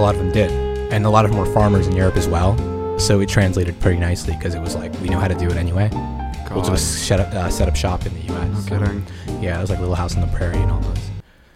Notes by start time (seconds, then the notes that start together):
Already playing: G#4
0.07 C#2, ride
0.34 snare
0.48 C2, hi-hat pedal, ride
0.75 ride
0.90 A#1, ride
0.94 F4
1.21 G#4
1.32 G#1 G#3 C4 F4 G#4 A#4, ride
1.59 G#4, kick, crash
1.73 C2, hi-hat pedal
2.01 C5, snare, ride
2.15 C#2 F3 A#3 D#4 G#4, hi-hat pedal, ride
2.43 A4, kick, ride
2.57 F2 G3 C4 F4 A4, ride
2.99 G2, hi-hat pedal, ride
3.26 kick
3.40 A2 G3 C4 F4 C5, hi-hat pedal, ride
3.68 ride
3.82 D2 F3 A#3 D#4 G4, ride
4.24 D#2, hi-hat pedal, ride
4.31 G5
4.49 E5, muted upright bass stroke
4.54 F5
4.65 F2 A#3 D#4 A4 C5, hi-hat pedal, ride
4.71 D5
4.93 snare, ride
5.07 D2 G#3 C#4 F#4 A#4, ride
5.12 G5
5.34 G3 C4 F4 A4 F5
5.49 A#1, hi-hat pedal, ride
5.54 D5
5.91 C2 F3 A#3 D#4 G4, ride
5.96 A5
6.19 G5
6.32 D2, ride
6.38 F5
6.61 G3 C4 F4 A4
6.75 D#2, hi-hat pedal, ride
7.03 snare
7.17 F2, hi-hat pedal, ride
7.21 F5
7.45 A3 D4 G4 A#4
7.59 D2 F5, ride
7.87 snare
8.01 A2, hi-hat pedal, ride
8.28 G3 C4 F4 A4, muted upright bass stroke, snare, ride
8.43 G2
8.70 G3 C4 F4 A4
8.85 F2, ride
9.27 A#1 F3 A#3 D#4 G4, hi-hat pedal, ride
9.54 ride
9.69 A1 F5, hi-hat pedal, ride
9.97 ride
10.11 F1, ride
10.16 F5
10.26 snare
10.40 snare
10.53 G1 A3 D4 G4 A#4, hi-hat pedal, ride
10.81 snare
10.94 A1, hi-hat pedal, ride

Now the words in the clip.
lot of them did, and a lot of them were farmers in Europe as well. So it translated pretty nicely because it was like we know how to do it anyway. We'll God. just set up uh, set up shop in the U.S. no So, kidding. yeah, it was like Little House on the Prairie and all those